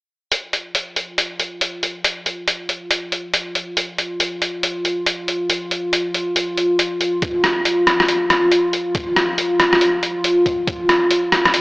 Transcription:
0.32 F4, closed hi-hat
0.53 closed hi-hat
0.75 closed hi-hat
0.96 closed hi-hat
1.18 closed hi-hat
1.40 closed hi-hat
1.61 closed hi-hat
1.83 closed hi-hat
2.04 closed hi-hat
2.26 closed hi-hat
2.48 closed hi-hat
2.69 closed hi-hat
2.91 closed hi-hat
3.12 closed hi-hat
3.34 closed hi-hat
3.55 closed hi-hat
3.77 closed hi-hat
3.98 closed hi-hat
4.20 closed hi-hat
4.42 closed hi-hat
4.63 closed hi-hat
4.85 closed hi-hat
5.06 closed hi-hat
5.28 closed hi-hat
5.50 closed hi-hat
5.71 closed hi-hat
5.93 closed hi-hat
6.14 closed hi-hat
6.36 closed hi-hat
6.57 closed hi-hat
6.79 closed hi-hat
7.01 closed hi-hat
7.22 kick, closed hi-hat
7.44 cross-stick, closed hi-hat
7.65 closed hi-hat
7.87 cross-stick, closed hi-hat
8.00 cross-stick
8.08 closed hi-hat
8.30 cross-stick, closed hi-hat
8.52 closed hi-hat
8.73 closed hi-hat
8.95 kick, closed hi-hat
9.16 cross-stick, closed hi-hat
9.38 closed hi-hat
9.60 cross-stick, closed hi-hat
9.73 cross-stick
9.81 closed hi-hat
10.03 closed hi-hat
10.24 closed hi-hat
10.46 kick, closed hi-hat
10.67 kick, closed hi-hat
10.89 cross-stick, closed hi-hat
11.11 closed hi-hat
11.32 cross-stick, closed hi-hat
11.45 cross-stick
11.54 closed hi-hat

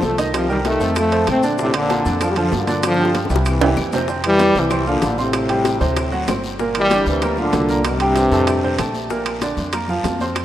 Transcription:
Already playing: A3 A4 C5
0.02 C2 F3 A3, high bongo, low bongo, high conga, short guiro, maracas
0.18 D#3 D#4 D#5, high bongo, high conga, high timbale, short guiro, maracas
0.34 C3 F3, high bongo, high conga, high timbale, long guiro, claves, maracas
0.49 D#3 G3 G4 A#4, high conga, maracas
0.65 D#3 A3, high bongo, high conga, high timbale, short guiro, maracas
0.80 F2 A3 A4 C5, high bongo, short guiro, maracas
0.96 F3 A3, high bongo, high conga, high timbale, long guiro, claves, maracas
1.12 A3 A4 C5, high bongo, high timbale, maracas
1.27 A#1 A3 C4, high bongo, low bongo, high conga, high timbale, short guiro, claves, maracas
1.43 D3 D4 D5, high bongo, high conga, short guiro, maracas
1.58 A2 C3 D3 D4 D5, high bongo, long guiro, maracas
1.74 A#2 D3, high conga, high timbale, claves, maracas
1.89 F3 F4 A4, high bongo, high conga, high timbale, short guiro, maracas
2.05 F2 D3 D4 D5, high bongo, short guiro, maracas
2.21 D3 F3 F4 A4, high bongo, high conga, low conga, high timbale, long guiro, claves, maracas
2.29 G3
2.36 D3 F3 F4 A4, high bongo, high conga, low conga, high timbale, maracas
2.52 G2 A#2 D3, high bongo, low bongo, high conga, low timbale, short guiro, maracas
2.67 D3 D4 D5, high bongo, high conga, high timbale, short guiro, maracas
2.83 D3 F3, high bongo, high conga, high timbale, long guiro, claves, maracas
2.94 high bongo
2.99 F3 F4 G4, high conga, maracas
3.05 high bongo
3.14 high conga, high timbale, short guiro, maracas
3.25 low bongo
3.30 C2 E3 E4 G4, high conga, short guiro, maracas
3.36 high bongo
3.45 C3 E3, high conga, high timbale, long guiro, claves, maracas
3.61 E3 E4 G4, high conga, high timbale, maracas
3.77 F2, low bongo, high conga, short guiro, claves, maracas
3.92 C3 C4 C5, high conga, low timbale, short guiro, maracas
3.98 low bongo
4.08 C3 C4 C5, high bongo, high conga, long guiro, maracas
4.24 E3 G3, high bongo, high conga, high timbale, claves, maracas
4.39 E3 E4 E5, high bongo, high conga, high timbale, short guiro, maracas
4.55 C2 C3 E3, high bongo, short guiro, maracas
4.71 C4 C5 C6, high bongo, high conga, low conga, high timbale, long guiro, claves, maracas
4.86 A#2 D3 F3 F4 F5, high bongo, high conga, maracas
5.02 A1, high bongo, low bongo, high conga, high timbale, short guiro, maracas
5.18 A2 C3 C4 C5 C6, high conga, short guiro, maracas
5.33 high bongo, high conga, high timbale, long guiro, claves, maracas
5.49 G3 G4 G5, high bongo, high timbale, maracas
5.65 high bongo, high conga, high timbale, short guiro, maracas
5.81 D2 C3 C4 C5, high bongo, short guiro, maracas
5.96 high bongo, high timbale, long guiro, claves, maracas
6.12 F#3 F#4 F#5, high bongo, maracas
6.28 G1 C4 C5 C6, high bongo, low bongo, high conga, high timbale, low timbale, short guiro, claves, maracas
6.44 short guiro, maracas
6.59 A#2 A#3 A#4, high bongo, high conga, long guiro, maracas
6.75 E3 G3, high bongo, high conga, high timbale, claves, maracas
6.90 D3 D4 D5, high bongo, high conga, high timbale, short guiro, maracas
7.06 D2 C3 E3, high bongo, short guiro, maracas
7.21 A#3 A#4 A#5, high bongo, high conga, low conga, high timbale, long guiro, claves, maracas
7.37 A#2 D3 F3 F4 F5, high bongo, high conga, low conga, maracas
7.53 C2, high bongo, low bongo, high conga, high timbale, low timbale, short guiro, maracas
7.68 A#3 A#4 A#5, high conga, short guiro, maracas
7.84 G2 C3, high bongo, high timbale, long guiro, claves, maracas
8.00 G3 G4 G5, high bongo, high conga, high timbale, maracas
8.16 high bongo, high conga, high timbale, short guiro, maracas
8.31 F2 A2 A3 A4, high bongo, high conga, short guiro, maracas
8.47 high bongo, high conga, high timbale, long guiro, claves, maracas
8.63 C3 C4 C5, high bongo, high conga, maracas
8.78 A#1 A3 A4 A5, high bongo, low bongo, high conga, high timbale, short guiro, claves, maracas
8.94 high conga, short guiro, maracas
9.10 A#2 A#3 A#4, high bongo, high conga, long guiro, maracas
9.26 high bongo, high conga, high timbale, claves, maracas
9.41 D3 D4 D5, high bongo, high conga, high timbale, short guiro, maracas
9.57 F2, high bongo, high conga, short guiro, maracas
9.72 A#3 A#4 A#5, high bongo, high conga, low conga, high timbale, long guiro, claves, maracas
9.88 F3 F4 F5, high bongo, high conga, low conga, maracas
10.04 F2, high bongo, low bongo, high conga, high timbale, low timbale, short guiro, maracas
10.19 C4 C5 C6, high conga, short guiro, maracas
10.35 high bongo, high conga, high timbale, long guiro, claves, maracas

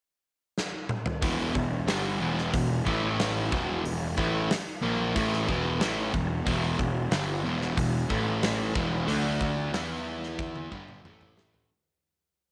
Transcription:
0.58 snare
0.89 mid tom
1.06 floor tom
1.22 E1 E2 B2 E3, kick, open hi-hat
1.53 E1 E2 B2, kick
1.87 G1 G2 D3 G3, snare, open hi-hat
2.19 E1 E2 B2 E3
2.38 snare
2.52 E1 E2 B2, kick, open hi-hat
2.85 A1 A2 E3 A3, kick
3.20 snare, open hi-hat
3.50 E1 E2 B2 E3, kick
3.84 E1 E2 B2, open hi-hat
4.17 A1 A2 E3 A3, kick
4.50 muted distorted electric guitar stroke, muted picked electric bass stroke, snare, open hi-hat
4.81 A#1 A#2 F3 A#3
5.15 A1 A2 E3 A3, kick, open hi-hat
5.33 snare
5.48 E1 E2 B2 E3, kick
5.80 A1 A2 E3 A3, snare, open hi-hat
6.12 E1 E2 B2, kick
6.45 E1 E2 B2 E3, kick, open hi-hat
6.79 E1 E2 B2, kick
7.11 G1 G2 D3 G3, snare, open hi-hat
7.44 E1 E2 B2 E3
7.61 snare
7.77 E1 E2 B2, kick, open hi-hat
8.09 A1 A2 E3 A3, kick
8.43 snare, open hi-hat
8.74 E1 E2 B2 E3, kick
9.07 D2 D3 A3 D4, open hi-hat
9.41 kick
9.73 E2 E3 B3 E4, snare, open hi-hat
10.23 snare
10.39 kick, high tom
10.56 high tom
10.71 G1 G2 D3 G3, kick
10.88 mid tom
11.04 A1 A2 E3 A3, mid tom
11.21 mid tom
11.37 snare
11.54 floor tom

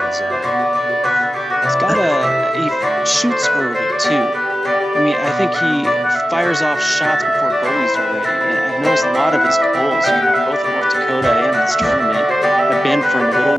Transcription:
0.00 E3 B3 F#4 D5
0.12 G2 E3 B3 F#4
0.30 E3 B3 F#4 C5
0.42 B2 D3 B3 F#4 D5
0.59 D3 B3 F#4
0.73 B2 D3 B3 F#4 D5
0.89 D3 B3 F#4
1.04 B2 D3 B3 F#4 B4
1.20 D3 B3 F#4 A4
1.33 B2 D3 B3 F#4 G4
1.50 D3 B3 F#4
1.62 C3 E3 A3 E4 D5
1.80 E3 A3 E4
1.93 C3 E3 A3 E4 C5
2.10 E3 A3 E4 D5
2.21 C3 E3 A3 E4 E5
2.38 E3 A3 E4
2.52 C3 E3 A3 E4 E5
2.68 E3 A3 E4 C5
2.81 A2 D3 A3 F#4 D5
2.97 D3 A3 F#4
3.10 A2 D3 A3 F#4 D5
3.29 D3 A3 F#4 C5
3.41 A2 D3 A3 F#4 B4
3.59 D3 A3 F#4 A4
3.73 A2 D3 A3 F#4 C5
3.90 D3 A3 F#4 D5
4.03 G2 D3 B3 G4 D5
4.21 D3 B3 G4
4.32 G2 D3 B3 G4 B4
4.50 D3 B3 G4
4.63 G2 D3 B3 G4 D5
4.80 D3 B3 G4 D5
4.93 G2 D3 B3 G4 D5
5.11 D3 B3 G4 C5
5.24 B2 D3 B3 F#4 D5
5.40 D3 B3 F#4
5.54 B2 D3 B3 F#4 F#5
5.70 D3 B3 F#4
5.84 B2 D3 B3 F#4 D5
6.02 D3 B3 F#4 F#5
6.14 B2 D3 B3 F#4 E5
6.30 D3 B3 F#4 D5
6.41 A2 D3 A3 F#4
6.45 F#4
6.59 D3 A3 F#4
6.72 A2 D3 A3 F#4
6.90 D3 A3 F#4
7.02 A2 D3 A3 F#4 A4
7.20 D3 A3 F#4 E5
7.33 A2 D3 A3 F#4
7.50 D3 A3 F#4 D5
7.63 A2 E3 C4 E4 C5
7.81 E3 C4 E4
7.93 A2 E3 C4 E4 B4
8.11 E3 C4 E4
8.23 A2 E3 C4 E4 A4
8.41 E3 C4 E4
8.53 A2 E3 C4 E4
8.69 E3 C4 E4
8.84 A2 E3 C4 E4 C5
9.00 E3 C4 E4 D5
9.14 A2 E3 C4 E4 E5
9.30 E3 C4 E4 F#5
9.43 A2 E3 C4 E4 E5
9.60 E3 C4 E4 D5
9.73 A2 E3 C4 E4 E5
9.91 E3 C4 E4 E5
10.04 A2 D3 B3 G4 G5
10.22 B3 G4 F#5
10.26 D3
10.34 A2 D3 B3 G4 E5
10.52 D3 B3 G4 D5
10.64 A2 D3 B3 G4 D5
10.81 D3 B3 G4 B4
10.93 A2 D3 B3 G4 A4
11.11 D3 B3 G4
11.22 A2 D3 A3 F#4 E5
11.39 D3 A3 F#4 D5
11.52 A2 D3 A3 F#4 F#5
11.68 D3 A3 F#4 E5
11.82 A2 D3 A3 F#4 D5
11.99 D3 A3 F#4 E5
12.12 A2 D3 A3 F#4 D5
12.29 D3 A3 F#4 C5
12.42 G2 D3 B3 G4 D5
12.58 D3 B3 G4 E5
12.72 G2 D3 B3 G4 D5
12.89 D3 B3 G4 C5
13.01 G2 D3 B3 G4 B4
13.19 D3 B3 G4 D5
13.31 G2 D3 B3 G4 B4
13.49 D3 B3 G4

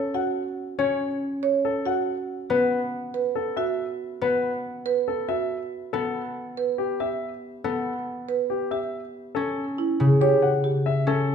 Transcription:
Already playing: C#4 A4
0.14 F#4 F#5
0.79 C#4 C#5
1.43 C#5
1.65 A4
1.86 F#4 F#5
2.50 B3 B4
3.14 B4
3.35 A4
3.57 F#4 E5
4.21 B3 B4
4.86 B4
5.08 A4
5.29 F#4 E5
5.93 B3 A4
6.57 B4
6.78 G4
7.00 G4 E5
7.64 B3 A4
8.29 B4
8.50 G4
8.71 G4 E5
9.35 C#4 A4
9.78 E4
10.00 C#3
10.21 G4 C#5
10.42 F#5
10.64 G4
10.86 E5
11.07 C#4 A4

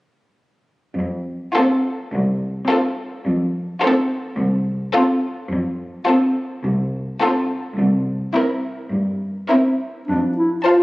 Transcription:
0.98 F2
1.55 C4 F4 A4
2.12 C2
2.69 C4 F4 A4
3.25 F2
3.81 C4 F4 A4
4.38 C2
4.95 C4 F4 A4
5.51 F2
6.07 C4 F4 A4
6.64 C2
7.21 C4 F4 A4
7.78 C2
8.35 C4 E4 A#4
8.92 G2
9.49 C4 E4 A#4
10.07 F2 D4
10.37 E4
10.65 F4 C5 F5 A5

